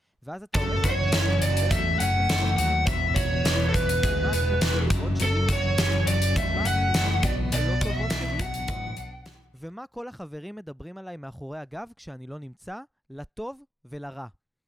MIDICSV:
0, 0, Header, 1, 5, 480
1, 0, Start_track
1, 0, Key_signature, 3, "minor"
1, 0, Tempo, 580271
1, 460, Time_signature, 4, 2, 24, 8
1, 9593, End_track
2, 0, Start_track
2, 0, Title_t, "Lead electric guitar"
2, 0, Program_c, 0, 29
2, 456, Note_on_c, 0, 69, 83
2, 697, Note_on_c, 0, 73, 90
2, 704, Note_off_c, 0, 69, 0
2, 1172, Note_off_c, 0, 73, 0
2, 1175, Note_on_c, 0, 74, 81
2, 1412, Note_on_c, 0, 76, 86
2, 1423, Note_off_c, 0, 74, 0
2, 1647, Note_off_c, 0, 76, 0
2, 1651, Note_on_c, 0, 78, 92
2, 2115, Note_off_c, 0, 78, 0
2, 2125, Note_on_c, 0, 78, 83
2, 2353, Note_off_c, 0, 78, 0
2, 2370, Note_on_c, 0, 76, 95
2, 2596, Note_off_c, 0, 76, 0
2, 2600, Note_on_c, 0, 73, 86
2, 3042, Note_off_c, 0, 73, 0
2, 3048, Note_on_c, 0, 69, 49
2, 3085, Note_on_c, 0, 71, 72
2, 3101, Note_off_c, 0, 69, 0
2, 4018, Note_off_c, 0, 71, 0
2, 4328, Note_on_c, 0, 69, 80
2, 4537, Note_off_c, 0, 69, 0
2, 4569, Note_on_c, 0, 73, 88
2, 5021, Note_off_c, 0, 73, 0
2, 5024, Note_on_c, 0, 74, 79
2, 5245, Note_off_c, 0, 74, 0
2, 5275, Note_on_c, 0, 76, 86
2, 5513, Note_off_c, 0, 76, 0
2, 5516, Note_on_c, 0, 78, 92
2, 5995, Note_on_c, 0, 74, 86
2, 6003, Note_off_c, 0, 78, 0
2, 6058, Note_off_c, 0, 74, 0
2, 6235, Note_on_c, 0, 74, 96
2, 6452, Note_off_c, 0, 74, 0
2, 6466, Note_on_c, 0, 76, 98
2, 6959, Note_off_c, 0, 76, 0
2, 6964, Note_on_c, 0, 78, 77
2, 7881, Note_off_c, 0, 78, 0
2, 9593, End_track
3, 0, Start_track
3, 0, Title_t, "Clean electric guitar"
3, 0, Program_c, 1, 27
3, 453, Note_on_c, 1, 42, 73
3, 697, Note_on_c, 1, 66, 68
3, 936, Note_on_c, 1, 61, 58
3, 1178, Note_on_c, 1, 54, 55
3, 1420, Note_on_c, 1, 57, 64
3, 1653, Note_off_c, 1, 42, 0
3, 1653, Note_off_c, 1, 61, 0
3, 1663, Note_on_c, 1, 61, 53
3, 1888, Note_off_c, 1, 57, 0
3, 1898, Note_on_c, 1, 57, 63
3, 2136, Note_off_c, 1, 54, 0
3, 2139, Note_on_c, 1, 54, 66
3, 2376, Note_off_c, 1, 57, 0
3, 2379, Note_off_c, 1, 61, 0
3, 2380, Note_on_c, 1, 40, 69
3, 2405, Note_off_c, 1, 54, 0
3, 2405, Note_off_c, 1, 66, 0
3, 2617, Note_on_c, 1, 66, 59
3, 2866, Note_on_c, 1, 59, 64
3, 3103, Note_on_c, 1, 52, 61
3, 3341, Note_on_c, 1, 56, 66
3, 3576, Note_off_c, 1, 59, 0
3, 3578, Note_off_c, 1, 40, 0
3, 3586, Note_on_c, 1, 59, 49
3, 3811, Note_off_c, 1, 56, 0
3, 3821, Note_on_c, 1, 56, 57
3, 3845, Note_off_c, 1, 66, 0
3, 4059, Note_off_c, 1, 56, 0
3, 4060, Note_off_c, 1, 52, 0
3, 4061, Note_off_c, 1, 59, 0
3, 4063, Note_on_c, 1, 42, 62
3, 4295, Note_off_c, 1, 42, 0
3, 4305, Note_on_c, 1, 42, 72
3, 4541, Note_on_c, 1, 66, 61
3, 4779, Note_on_c, 1, 61, 57
3, 5012, Note_on_c, 1, 54, 69
3, 5261, Note_on_c, 1, 57, 59
3, 5490, Note_off_c, 1, 61, 0
3, 5500, Note_on_c, 1, 61, 53
3, 5503, Note_off_c, 1, 42, 0
3, 5735, Note_off_c, 1, 57, 0
3, 5745, Note_on_c, 1, 57, 61
3, 5981, Note_off_c, 1, 61, 0
3, 5983, Note_off_c, 1, 57, 0
3, 5986, Note_on_c, 1, 47, 65
3, 6215, Note_off_c, 1, 47, 0
3, 6225, Note_on_c, 1, 47, 69
3, 6463, Note_off_c, 1, 66, 0
3, 6467, Note_on_c, 1, 66, 63
3, 6699, Note_on_c, 1, 62, 59
3, 6935, Note_off_c, 1, 54, 0
3, 6938, Note_on_c, 1, 54, 64
3, 7183, Note_on_c, 1, 59, 55
3, 7415, Note_off_c, 1, 62, 0
3, 7425, Note_off_c, 1, 47, 0
3, 7425, Note_on_c, 1, 62, 53
3, 7661, Note_off_c, 1, 59, 0
3, 7666, Note_off_c, 1, 66, 0
3, 7671, Note_on_c, 1, 59, 57
3, 7898, Note_off_c, 1, 54, 0
3, 7908, Note_on_c, 1, 54, 62
3, 8145, Note_off_c, 1, 62, 0
3, 8146, Note_off_c, 1, 54, 0
3, 8148, Note_off_c, 1, 59, 0
3, 9593, End_track
4, 0, Start_track
4, 0, Title_t, "Picked electric bass"
4, 0, Program_c, 2, 34
4, 452, Note_on_c, 2, 30, 81
4, 658, Note_off_c, 2, 30, 0
4, 693, Note_on_c, 2, 30, 86
4, 899, Note_off_c, 2, 30, 0
4, 933, Note_on_c, 2, 30, 84
4, 1139, Note_off_c, 2, 30, 0
4, 1176, Note_on_c, 2, 30, 77
4, 1380, Note_off_c, 2, 30, 0
4, 1413, Note_on_c, 2, 40, 90
4, 1618, Note_off_c, 2, 40, 0
4, 1655, Note_on_c, 2, 30, 70
4, 1859, Note_off_c, 2, 30, 0
4, 1894, Note_on_c, 2, 30, 85
4, 2099, Note_off_c, 2, 30, 0
4, 2134, Note_on_c, 2, 39, 81
4, 2338, Note_off_c, 2, 39, 0
4, 2374, Note_on_c, 2, 28, 79
4, 2578, Note_off_c, 2, 28, 0
4, 2614, Note_on_c, 2, 28, 76
4, 2818, Note_off_c, 2, 28, 0
4, 2852, Note_on_c, 2, 28, 78
4, 3057, Note_off_c, 2, 28, 0
4, 3095, Note_on_c, 2, 28, 78
4, 3299, Note_off_c, 2, 28, 0
4, 3335, Note_on_c, 2, 38, 89
4, 3539, Note_off_c, 2, 38, 0
4, 3576, Note_on_c, 2, 28, 75
4, 3780, Note_off_c, 2, 28, 0
4, 3814, Note_on_c, 2, 28, 86
4, 4019, Note_off_c, 2, 28, 0
4, 4055, Note_on_c, 2, 30, 91
4, 4259, Note_off_c, 2, 30, 0
4, 4300, Note_on_c, 2, 30, 79
4, 4503, Note_off_c, 2, 30, 0
4, 4538, Note_on_c, 2, 30, 81
4, 4742, Note_off_c, 2, 30, 0
4, 4778, Note_on_c, 2, 30, 84
4, 4982, Note_off_c, 2, 30, 0
4, 5018, Note_on_c, 2, 30, 72
4, 5222, Note_off_c, 2, 30, 0
4, 5262, Note_on_c, 2, 40, 85
4, 5465, Note_off_c, 2, 40, 0
4, 5498, Note_on_c, 2, 30, 75
4, 5703, Note_off_c, 2, 30, 0
4, 5739, Note_on_c, 2, 30, 83
4, 5944, Note_off_c, 2, 30, 0
4, 5979, Note_on_c, 2, 35, 75
4, 6184, Note_off_c, 2, 35, 0
4, 6224, Note_on_c, 2, 35, 77
4, 6427, Note_off_c, 2, 35, 0
4, 6461, Note_on_c, 2, 35, 81
4, 6666, Note_off_c, 2, 35, 0
4, 6710, Note_on_c, 2, 35, 71
4, 6911, Note_off_c, 2, 35, 0
4, 6945, Note_on_c, 2, 35, 71
4, 7148, Note_off_c, 2, 35, 0
4, 7181, Note_on_c, 2, 45, 76
4, 7386, Note_off_c, 2, 45, 0
4, 7429, Note_on_c, 2, 35, 69
4, 7631, Note_off_c, 2, 35, 0
4, 7669, Note_on_c, 2, 35, 79
4, 7871, Note_off_c, 2, 35, 0
4, 7907, Note_on_c, 2, 38, 83
4, 8110, Note_off_c, 2, 38, 0
4, 9593, End_track
5, 0, Start_track
5, 0, Title_t, "Drums"
5, 450, Note_on_c, 9, 42, 55
5, 453, Note_on_c, 9, 36, 107
5, 533, Note_off_c, 9, 42, 0
5, 536, Note_off_c, 9, 36, 0
5, 693, Note_on_c, 9, 36, 70
5, 693, Note_on_c, 9, 42, 54
5, 775, Note_off_c, 9, 36, 0
5, 776, Note_off_c, 9, 42, 0
5, 928, Note_on_c, 9, 42, 55
5, 932, Note_on_c, 9, 38, 98
5, 1011, Note_off_c, 9, 42, 0
5, 1014, Note_off_c, 9, 38, 0
5, 1172, Note_on_c, 9, 42, 56
5, 1255, Note_off_c, 9, 42, 0
5, 1297, Note_on_c, 9, 42, 55
5, 1380, Note_off_c, 9, 42, 0
5, 1413, Note_on_c, 9, 36, 93
5, 1416, Note_on_c, 9, 42, 65
5, 1496, Note_off_c, 9, 36, 0
5, 1498, Note_off_c, 9, 42, 0
5, 1657, Note_on_c, 9, 42, 57
5, 1740, Note_off_c, 9, 42, 0
5, 1898, Note_on_c, 9, 42, 58
5, 1901, Note_on_c, 9, 38, 91
5, 1981, Note_off_c, 9, 42, 0
5, 1984, Note_off_c, 9, 38, 0
5, 2137, Note_on_c, 9, 42, 55
5, 2220, Note_off_c, 9, 42, 0
5, 2371, Note_on_c, 9, 42, 54
5, 2373, Note_on_c, 9, 36, 103
5, 2454, Note_off_c, 9, 42, 0
5, 2456, Note_off_c, 9, 36, 0
5, 2614, Note_on_c, 9, 36, 77
5, 2615, Note_on_c, 9, 42, 55
5, 2697, Note_off_c, 9, 36, 0
5, 2697, Note_off_c, 9, 42, 0
5, 2856, Note_on_c, 9, 42, 59
5, 2859, Note_on_c, 9, 38, 91
5, 2938, Note_off_c, 9, 42, 0
5, 2942, Note_off_c, 9, 38, 0
5, 3096, Note_on_c, 9, 36, 78
5, 3102, Note_on_c, 9, 42, 51
5, 3179, Note_off_c, 9, 36, 0
5, 3184, Note_off_c, 9, 42, 0
5, 3220, Note_on_c, 9, 42, 53
5, 3303, Note_off_c, 9, 42, 0
5, 3337, Note_on_c, 9, 36, 102
5, 3341, Note_on_c, 9, 42, 58
5, 3419, Note_off_c, 9, 36, 0
5, 3424, Note_off_c, 9, 42, 0
5, 3581, Note_on_c, 9, 42, 47
5, 3664, Note_off_c, 9, 42, 0
5, 3817, Note_on_c, 9, 42, 52
5, 3820, Note_on_c, 9, 38, 97
5, 3899, Note_off_c, 9, 42, 0
5, 3903, Note_off_c, 9, 38, 0
5, 4056, Note_on_c, 9, 36, 92
5, 4056, Note_on_c, 9, 42, 57
5, 4139, Note_off_c, 9, 36, 0
5, 4139, Note_off_c, 9, 42, 0
5, 4298, Note_on_c, 9, 42, 56
5, 4381, Note_off_c, 9, 42, 0
5, 4538, Note_on_c, 9, 36, 72
5, 4538, Note_on_c, 9, 42, 58
5, 4621, Note_off_c, 9, 36, 0
5, 4621, Note_off_c, 9, 42, 0
5, 4781, Note_on_c, 9, 42, 60
5, 4785, Note_on_c, 9, 38, 103
5, 4864, Note_off_c, 9, 42, 0
5, 4867, Note_off_c, 9, 38, 0
5, 5023, Note_on_c, 9, 42, 64
5, 5106, Note_off_c, 9, 42, 0
5, 5143, Note_on_c, 9, 42, 56
5, 5226, Note_off_c, 9, 42, 0
5, 5262, Note_on_c, 9, 36, 102
5, 5263, Note_on_c, 9, 42, 60
5, 5344, Note_off_c, 9, 36, 0
5, 5346, Note_off_c, 9, 42, 0
5, 5504, Note_on_c, 9, 42, 51
5, 5587, Note_off_c, 9, 42, 0
5, 5742, Note_on_c, 9, 42, 54
5, 5745, Note_on_c, 9, 38, 90
5, 5825, Note_off_c, 9, 42, 0
5, 5828, Note_off_c, 9, 38, 0
5, 5980, Note_on_c, 9, 42, 57
5, 5982, Note_on_c, 9, 36, 82
5, 6063, Note_off_c, 9, 42, 0
5, 6065, Note_off_c, 9, 36, 0
5, 6221, Note_on_c, 9, 42, 57
5, 6304, Note_off_c, 9, 42, 0
5, 6462, Note_on_c, 9, 42, 55
5, 6463, Note_on_c, 9, 36, 78
5, 6544, Note_off_c, 9, 42, 0
5, 6546, Note_off_c, 9, 36, 0
5, 6702, Note_on_c, 9, 42, 60
5, 6705, Note_on_c, 9, 38, 103
5, 6784, Note_off_c, 9, 42, 0
5, 6788, Note_off_c, 9, 38, 0
5, 6944, Note_on_c, 9, 36, 79
5, 6944, Note_on_c, 9, 42, 61
5, 7026, Note_off_c, 9, 42, 0
5, 7027, Note_off_c, 9, 36, 0
5, 7063, Note_on_c, 9, 42, 53
5, 7146, Note_off_c, 9, 42, 0
5, 7179, Note_on_c, 9, 42, 58
5, 7183, Note_on_c, 9, 36, 97
5, 7262, Note_off_c, 9, 42, 0
5, 7266, Note_off_c, 9, 36, 0
5, 7417, Note_on_c, 9, 42, 50
5, 7500, Note_off_c, 9, 42, 0
5, 7657, Note_on_c, 9, 42, 47
5, 7660, Note_on_c, 9, 38, 91
5, 7739, Note_off_c, 9, 42, 0
5, 7743, Note_off_c, 9, 38, 0
5, 7901, Note_on_c, 9, 38, 50
5, 7984, Note_off_c, 9, 38, 0
5, 8020, Note_on_c, 9, 43, 70
5, 8103, Note_off_c, 9, 43, 0
5, 9593, End_track
0, 0, End_of_file